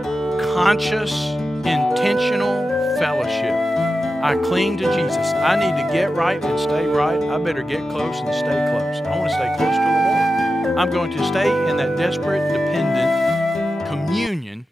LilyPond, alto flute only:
\new Staff \with { instrumentName = "Alto flute" } { \time 3/4 \key d \mixolydian \tempo 4 = 113 a'2 r4 | r8 b'4. c''8 d''8 | e''2 a'8. r16 | b'8 e''4. d''16. a'32 b'8 |
a'2 r4 | r8 d''4. e''8 fis''8 | g''2 c''8. r16 | r8 b'4. d''4 |
e''2~ e''8 r8 | }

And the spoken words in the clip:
conscious, intentional fellowship, I cling to Jesus. I need to get right and stay right. I better get close and stay close. I want to stay close to the Lord. I'm going to stay in that desperate, dependent communion